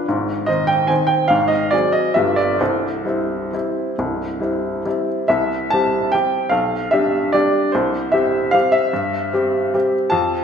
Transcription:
upright piano
0.08 G#1 G#2
0.46 D#3 C4 C5 D#5
0.67 G5
0.87 D#3 C4 C5 G#5
1.07 G5
1.28 G#1 G#2 F5
1.48 D#5
1.71 F#3 C4 G#4 D5
1.92 D#5
2.14 G1 G2 G3 B3 F4 E5
2.36 D5
2.59 C1 C2 C5
3.05 G3 C4 E4
3.53 G3 C4 E4
3.98 C1 C2
4.40 G3 C4 E4
4.85 G3 C4 E4
5.28 C2 E5
5.70 G3 C4 G4 A5
6.12 G3 C4 G4 G5
6.49 B1 F5
6.91 G3 D4 G4 E5
7.33 G3 D4 G4 D5
7.72 C2 C5
8.12 G3 C4 G4 E5
8.51 G3 C4 G4 F5
8.72 E5
8.93 G2
9.33 G3 C4 G4
9.74 G3 C4 G4
10.10 F2 A5

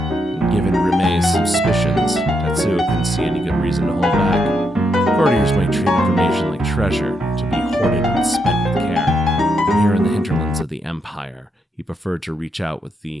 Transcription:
grand piano
Already playing: F#5
0.10 F#3 C#4 D#4
0.41 A#1 A#2
0.71 F#3 C#4 D#4 A#5
0.92 G5
1.03 F2 G#5
1.24 F#5
1.33 F3 G#3 D#4 F5
1.54 E5
1.64 A#1 D5
1.94 F#3 G#3 A#3 D4 F#5
2.16 E5
2.26 D#2 F5
2.47 A#4
2.56 F3 F#3 C#4 D#4 C#5
2.79 F#5
2.88 A#1
3.18 F3 F#3 C#4 D#4
3.49 C#2 F3
3.81 F3 B3 C#4 D4
4.03 B4 F5 G#5 B5
4.12 G#1 G#2 A#4 A#5
4.32 G#4 D5 F5 G#5
4.44 F3 B3 C#4 D4
4.75 F#2 A#3
4.94 B4 B5
5.06 F#3 G#3 A#3 D#4 A#4 D#5 F#5 A#5
5.26 G#4 C#5 D#5 G#5
5.36 C#2 C#3
5.66 F#3 G#3 A#3 D#4
5.86 C#5 G#5 A#5 C#6
5.97 F#2 A#3 C5 C6
6.17 A#4 E5 F#5 A#5
6.27 F#3 A#3 D4 E4
6.59 D2
6.89 F#3 A#3 D4 E4
7.20 B1
7.51 A#3 B3 C#4 D#4 F5
7.73 D5
7.82 F#1 A#2 D#5
8.04 F5
8.14 A#3 B3 C#4 D#4 F#5
8.34 G5
8.44 A#1 G#5
8.65 C5
8.74 G#3 A#3 C#4 F5
8.96 G#5
9.07 D#2 G5
9.27 G#5
9.37 E3 G3 C#4 D#4 A#5
9.58 B5
9.67 G#2 G#3 A#5
9.99 G#3 A#3 B3 F#4
10.30 D#2
10.60 G#3

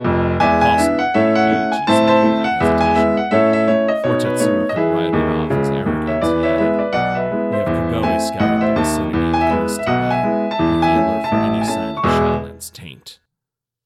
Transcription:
upright piano
0.04 F1 F2
0.40 E2 G#3 D5 E5 G#5
0.61 G#5
0.78 B3 D4 E4 E5
0.99 F#5
1.14 A2 C#4 A4 C#5 E5
1.35 F#5
1.52 A3 C#4 E4
1.72 G#5
1.87 A2 C4 C5 E5 A5
2.07 C5 E5 A5
2.23 A3 C4 E4
2.44 F#5
2.60 E2 G#3 G#4 B4 E5
2.81 G#5
2.96 G#3 B3 E4 E5
3.17 F#5
3.31 A2 C#4 A4 C#5 E5
3.53 E5
3.68 A3 C#4 E4 C#5
3.88 D#5
4.04 B2 D#4 C#5
4.25 B4
4.40 A3 B3 D#4 C#5
4.69 D#5
4.76 E3 G#4 B4 E5
5.13 D#2 D#3
5.50 C#2 C#3
5.86 D#2 D#3
6.07 C#5 E5
6.21 E2 E3 B4 D5
6.43 C#5 E5
6.58 G#3 B3 E4 B4 E5
6.79 B4 D5
6.93 B1 B2 D5 F#5
7.15 B4 E5
7.31 G#3 B3 E4
7.52 C5 E5
7.66 E2 E3
8.03 A3 C4 E4 E5 G#5
8.40 A1 A2 D#5 F#5
8.61 C5 E5
8.76 D#2 D#3 E5 A5
9.13 E2 E3
9.34 G#5
9.41 E5
9.49 G#3 B3 E4 B4 E5
9.79 E5
9.86 B1 B2 D#5 F#5
10.10 E5 G#5
10.23 G#3 B3 E4
10.51 E5 A5
10.59 E2 E3
10.82 E5 G#5
10.96 A3 C#4 E4
11.24 E5 A5
11.32 A1 A2
11.61 G#5
11.68 A3 C#4 E4 E5 A5
11.97 C#6
12.03 E2 B2 G#3 B3 E4 G#4 E6

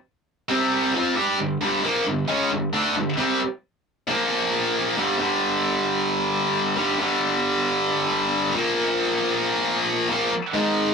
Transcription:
distorted electric guitar
0.49 C3 G3 C4
0.94 F3 C4 F4
1.16 G3 D4 G4
1.38 G2 D3
1.61 G2 D3 G3
1.83 A#2 F3 A#3
2.06 G2 D3
2.28 C#3 G#3 C#4
2.51 G2 D3
2.73 D3 A3 D4
2.96 G2 D3
3.17 C3 G3 C4
4.07 A#2 F3 A#3
4.97 G2 D3 G3
5.19 G2 D3 G3
6.76 G2 D3 G3
6.97 G2 D3 G3
8.54 A#2 F3 A#3
10.10 A#2 F3 A#3
10.54 G#2 D#3 G#3

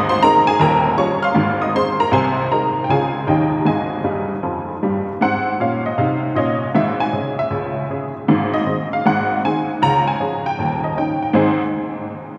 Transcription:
honky-tonk piano
Already playing: G#1 G#2
0.09 C5 C6
0.22 G#3 C4 D#4 A#4 A#5
0.47 G#4 G#5
0.60 D#1 D#2 A#4 G5 A#5
0.97 G3 C#4 F4 C#5 C#6
1.23 F5 C6 F6
1.35 G#1 G#2
1.62 D#5 D#6
1.75 G#3 C4 G#4 C5 C6
2.00 A#4 A#5
2.11 C2 C3 C5 G#5 C6
2.51 G#3 D#4 G#4 A#4 A#5
2.84 G5
2.89 C#2 C#3 G#3 C#4 F4 G#4 F5 G#5
3.27 D#2 D#3 F3 C#4 D#4 G4 D#5 G5
3.65 G#1 G#2 G#4 D#5 G#5
4.04 G2 G3
4.43 F2 F3
4.83 G2 G3
5.21 G#2 C4 F#5
5.60 A#2 C#4 F5
5.86 D#5
5.98 C3 D#4 F5
6.35 A#2 C#4 D#5
6.75 G#1 G#2 E5
7.00 G#5
7.13 C#3 C#4 G#4
7.39 E5
7.50 C#2 C#3
7.90 C#3 C#4 G#4
8.28 G#1 G#2
8.54 D#5
8.66 D#3 C4 G#4
8.93 F5
9.06 G#1 G#2 F#5
9.44 D#3 C4 G#4 G#5
9.82 C#2 C#3 A#5
10.08 G#5
10.20 F3 C#4 G#4
10.46 G5
10.59 D#1 D#2
10.84 D#5
10.97 D#3 C#4 D#4 G5
11.22 G5
11.33 G#2 D#3 C4 D#4 G#4 C5 G#5

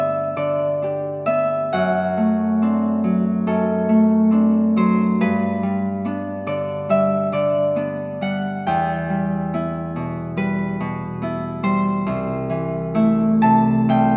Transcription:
harp
Already playing: G2 D3 B3 D4 G4 B4 D5 E5
0.36 D3 D5
0.82 D4 G4
1.26 B3 E5
1.73 F#2 F#5
2.17 A3
2.62 C4 D4
3.04 F#3
3.47 F#2 A4
3.89 A3
4.31 C4 D4
4.76 F#3 C5
5.21 G2 B4
5.63 G3
6.05 B3 D4
6.47 D3 D5
6.89 G3 E5
7.32 D3 D5
7.76 B3 D4
8.21 G3 F#5
8.67 E2 G5
9.10 G3
9.54 B3 E4
9.96 B2
10.37 G3 B4
10.80 B2
11.22 B3 E4
11.63 G3 C5
12.06 C2
12.50 E3
12.94 A3 E4
13.42 C3 A5
13.89 C2 G5

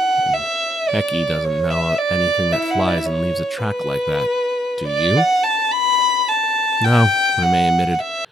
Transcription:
violin
Already playing: F#5
0.33 E5
0.88 D5
1.44 C#5
1.71 E5
1.98 D5
2.52 E4 E5
2.71 F#5
2.80 E5
2.88 D5
2.97 E5
3.06 C#5
3.58 B4
4.87 D5
5.17 F#5
5.44 A5
5.72 B5
6.28 A5
6.85 G5
7.42 F#5
7.92 F#5
8.00 E5

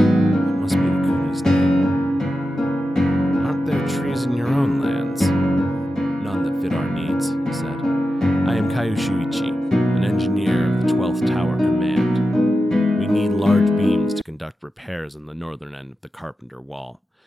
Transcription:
nylon-string guitar
Already playing: G#2 D#3 F#3 B3 D#4
0.33 E3 A#3 C#4
0.70 F#2 C#3 E3 A#3 C#4
1.08 E3 A#3 C#4
1.45 F#2 C#3 E3 A#3 C#4
1.83 E3 A#3 C#4
2.20 C#3 E3 A#3 C#4
2.58 E3 A#3 C#4
2.96 F#2 C#3 E3 A#3 C#4
3.33 E3 A#3 C#4
3.71 F#2 C#3 E3 A#3 C#4
4.08 E3 A#3 C#4
4.45 C#3 E3 A#3 C#4
4.83 E3 A#3 C#4
5.20 F#2 C#3 E3 A#3 C#4
5.57 E3 A#3 C#4
5.95 C#3 E3 A#3 C#4
6.33 E3 A#3 C#4
6.70 F#2 C#3 E3 A#3 C#4
7.08 E3 A#3 C#4
7.46 C#3 E3 A#3 C#4
7.83 E3 A#3 C#4
8.21 F#2 C#3 E3 A#3 C#4
8.58 E3 A#3 C#4
8.95 C#3 E3 A#3 C#4
9.33 E3 A#3 C#4
9.71 B2 F#3 A#3 D#4
10.08 F#3 A#3 D#4
10.46 B2 F#3 A#3 D#4
10.84 F#3 A#3 D#4
11.21 B2 F#3 A#3 D#4
11.59 F#3 A#3 D#4
11.96 B2 F#3 A#3 D#4
12.33 G#3 B3 D#4
12.71 E3 G#3 B3 D#4
13.08 G#3 B3 D#4
13.45 E3 G#3 B3 D#4
13.83 G#3 B3 D#4

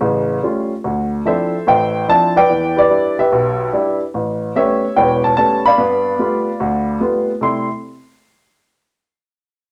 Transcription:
upright piano
0.01 A1 C#3
0.43 G3 A3 C#4 F4
0.84 D2
1.25 F3 C4 D4 E4 A4 C5 E5
1.67 A1 C5 E5 G5
2.08 F3 C4 D4 E4 A5
2.36 B4 D5 G5
2.50 E2 E3
2.77 G4 B4 D5
2.90 G3 D4 E4
3.19 G4 B4 E5
3.32 B1
3.73 G3 D4 E4
4.14 A1
4.55 G3 A3 B3 C#4 G4 C#5 E5
4.96 E1 E2 B4 C#5 G5
5.24 A5
5.37 G3 A3 B3 C#4 A5
5.66 D5 F5 B5
5.78 G2 B3
6.19 G3 A3 B3 F4
6.60 D2
7.00 G3 A3 B3 F4
7.41 C3 G3 A3 E4 C6

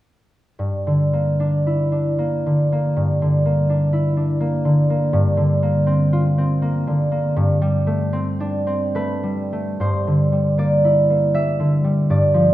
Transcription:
harp
0.59 G2
0.87 D3
1.13 A#3
1.40 D4
1.67 E4
1.92 D4
2.19 A#3
2.46 D3
2.72 A#3
2.96 G2
3.22 D3
3.46 A#3
3.69 D4
3.93 E4
4.17 D4
4.40 A#3
4.65 D3
4.90 A#3
5.13 G2
5.37 D3
5.63 A#3
5.87 C4
6.13 F4
6.38 C4
6.62 A#3
6.87 D3
7.11 A#3
7.36 G2
7.62 G3
7.87 A3
8.13 C4
8.40 D4
8.67 C4
8.95 A3 B4
9.23 G3
9.53 A3
9.80 G2 C5
10.07 D3
10.32 G3
10.58 A#3 D5
10.84 E4
11.10 A#3
11.34 G3 E5
11.60 D3
11.84 G3
12.10 G2 D5
12.34 F3

